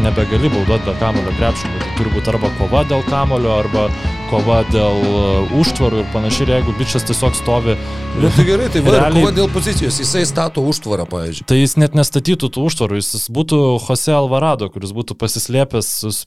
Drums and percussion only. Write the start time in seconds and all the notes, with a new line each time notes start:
0.03 kick
0.11 kick
0.19 kick, open hi-hat
0.35 kick
0.51 snare, open hi-hat
0.67 kick
0.82 open hi-hat
1.14 snare, open hi-hat
1.31 kick
1.40 kick
1.48 kick, snare
1.65 high tom
1.80 mid tom
1.96 floor tom
2.11 kick, open hi-hat
2.27 open hi-hat
2.43 snare, open hi-hat
2.58 kick, open hi-hat
2.76 kick, open hi-hat
2.92 open hi-hat
3.07 snare, open hi-hat
3.24 kick, open hi-hat
3.40 open hi-hat
3.57 open hi-hat
3.72 snare, open hi-hat
3.89 kick, open hi-hat
4.05 kick, open hi-hat
4.21 open hi-hat
4.37 snare, open hi-hat
4.53 kick, open hi-hat
4.69 kick, open hi-hat
4.86 open hi-hat
5.02 snare, open hi-hat
5.17 kick, open hi-hat
5.33 kick, open hi-hat
5.49 open hi-hat
5.65 snare, open hi-hat
5.81 kick, open hi-hat
5.97 open hi-hat
6.14 open hi-hat
6.30 snare, open hi-hat
6.46 kick, open hi-hat
6.62 kick, open hi-hat
6.78 open hi-hat
6.94 snare
7.10 snare
7.26 kick, crash
7.43 crash
7.51 ride
7.60 crash
7.68 ride
7.76 crash
7.84 ride
7.92 crash
8.01 ride
8.11 crash
8.19 ride
8.28 crash
8.36 ride
8.45 crash
8.54 ride
8.62 crash
8.71 ride
8.79 crash
8.88 ride
8.96 crash
9.04 ride
9.14 crash
9.22 ride
9.31 crash
9.39 ride
9.48 crash
9.56 ride
9.76 kick, crash